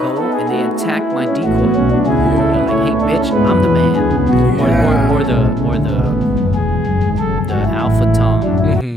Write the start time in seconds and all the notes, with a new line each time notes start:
0.18 B3 A4
0.33 G#4
0.49 A3 F#4
0.80 G#3 E4
1.12 B3
1.28 C#4
1.44 A1 A2 A3 F#4
1.60 B3
1.76 B1 B2 C#4
1.91 D4
2.06 C#2 C#3 E4 G#4
2.38 A4
2.54 B4
2.69 A3 E4 C#5
3.01 D4 A4
3.17 C#4
3.32 G#2 G#3 B3 B4
3.48 F#2 F#3
3.64 E2 E3
3.96 D2 D3 G#4
4.13 C#2 C#3
4.29 B1 B2 F#4
4.60 A1 A2 C#4 E4
4.93 G#4
5.10 A4
5.26 B1 B2 G#3
5.59 C#2 C#3 A3
5.74 D2 D3
5.90 B1 B2 B3
6.07 A1 A2
6.23 G#1 G#2
6.39 F#1 F#2
6.55 E1 E2 G#4
6.86 F#1 F#2
7.03 G#1 G#2
7.19 F#1 F#2 A4
7.50 G#1 G#2 F#4
7.66 E4
7.81 A1 A2
8.43 F#2 F#3 D4
8.59 E4
8.75 F#4